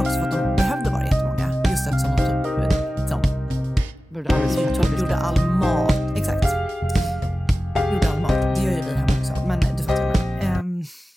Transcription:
<<
  \new Staff \with { instrumentName = "Soft synth lead" } { \time 4/4 \key c \minor \tempo 4 = 113 f''4 g''4 ees''4 g''8 f''8 | f''8 ees''2. r8 | r8 c''8 ees''4 ees''2 | f''2 r2 |
r1 | }
  \new Staff \with { instrumentName = "Grand piano" } { \time 4/4 \key c \minor <ees' g' c''>8 <ees' g' c''>2 r4. | <ees' g' c''>8 <ees' g' bes'>2 r4. | <ees' g' c''>2 r8 <ees' g' c''>4. | <g' aes' f''>2 r8 <g' aes' f''>4 <g' c'' ees''>8~ |
<g' c'' ees''>4. r4 <g' c'' ees''>4. | }
  \new Staff \with { instrumentName = "Grand piano" } { \clef bass \time 4/4 \key c \minor c4 r2 r8 c8~ | c4 r2. | c4. r2 r8 | r2. r8 c8~ |
c4 r2. | }
  \new Staff \with { instrumentName = "Picked electric bass" } { \clef bass \time 4/4 \key c \minor c,8 r16 c,8 r16 c,8 c,8 c8 c,8 c,8 | c,8 r16 c,8 r16 c,8 c,8 c8 r4 | c,8 r16 c,16 c,8 c,8 c,8 bes,,8 c,8 g,,8 | f,,8 r16 f,,16 f,,8 f,,8 f,,8 f,,8 g,,8 c,8~ |
c,8 r16 c,16 c,8 c,8 c,8 c,8 bes,,8 g,,8 | }
  \new DrumStaff \with { instrumentName = "Drums" } \drummode { \time 4/4 hh8 hh8 <hh bd sn>8 <hh tomfh>8 <hh bd>8 <hh tomfh>16 hh16 <hh bd sn>8 hh16 <hh tomfh>16 | <hh bd>8 hh8 <hh bd sn>8 hh8 <hh bd>8 <hh tomfh>16 hh16 <cymc bd>4 | <cymc bd>8 hh8 <hh bd sn>8 <hh tomfh>8 <hh bd>8 <hh tomfh>8 <hh bd sn>8 hh16 tomfh16 | <hh bd>8 hh8 <hh bd sn>8 <hh tomfh>8 <hh bd>8 <hh tomfh>8 <hh bd sn>8 <hh bd>16 tomfh16 |
hh8 hh8 <hh bd sn>8 <hh tomfh>8 <hh bd>8 <hh tomfh>8 <hh bd sn>8 hh16 tomfh16 | }
>>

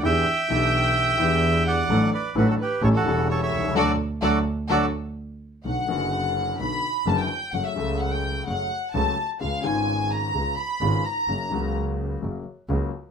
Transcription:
<<
  \new Staff \with { instrumentName = "Violin section" } { \time 4/4 \key d \major \tempo 4 = 128 g''2.~ g''8 fis''8~ | fis''8 d''8 b'16 a'16 b'8 cis''16 a'8. cis''16 e''8. | <fis' a' d''>8 r8 <fis' a' d''>8 r8 <fis' a' d''>8 r4. | \key b \minor fis''2 b''4 a''16 g''8. |
fis''16 e''8. fis''16 g''8. fis''4 a''8. r16 | eis''8 gis''4 ais''4 b''4 ais''8~ | ais''4 r2. | }
  \new Staff \with { instrumentName = "Bandoneon" } { \time 4/4 \key d \major <e'' g''>2.~ <e'' g''>8 <d'' fis''>8~ | <d'' fis''>8 <b' d''>8 <fis' b'>16 <fis' a'>16 <g' b'>8 <a' cis''>16 <fis' a'>8. <a' cis''>16 <cis'' e''>8. | <fis' a' d''>8 r8 <fis' a' d''>8 r8 <fis' a' d''>8 r4. | \key b \minor r1 |
r1 | r1 | r1 | }
  \new Staff \with { instrumentName = "Grand piano" } { \clef bass \time 4/4 \key d \major << { <e, e b d' g'>8 r8 <b,, b, e b d' g'>4. <e, e b d' g'>4. | <a,, a, fis a d' a'>8 r8 <a,, a, fis a d' a'>8 r8 <a,, a, g cis' e' a'>8 <e,, e, g cis' e' a'>4. | <d fis a>8 r8 <d fis a>8 r8 <d fis a>8 r4. | \key b \minor <b,, b, d fis b fis'>8 <fis,, fis, d fis b fis'>4. <b,, b, d fis b fis'>8 r8 <fis,, fis, d fis b fis'>8 r8 |
<fis, cis fis a fis'>8 <cis, cis fis a a'>4. <fis, cis fis a fis'>8 r8 <cis, cis fis a fis'>8 r8 | <cis, cis gis b eis'>8 <gis,, gis, cis gis b eis'>4. <cis, cis gis b eis'>8 r8 <gis,, gis, cis gis b eis'>8 r8 | <fis, cis fis ais fis'>8 <cis, cis fis ais fis'>4. <fis, cis fis ais fis'>8 r8 <cis, cis fis ais fis'>8 r8 | } \\ { r1 | r2. r8 r32 b,,32 c,32 cis,32 | r1 | r1 |
r1 | r1 | r1 | } >> }
  \new Staff \with { instrumentName = "Double bass" } { \clef bass \time 4/4 \key d \major e,8 r8 b,,4. e,4. | a,,8 r8 a,,8 r8 a,,8 e,,4 c,8 | d,8 r8 d,8 r8 d,8 r4. | \key b \minor b,,8 fis,,4. b,,8 r8 fis,,8 r8 |
fis,,8 cis,4. fis,,8 r8 cis,8 r8 | cis,8 gis,,4. cis,8 r8 gis,,8 r8 | fis,,8 cis,4. fis,,8 r8 cis,8 r8 | }
>>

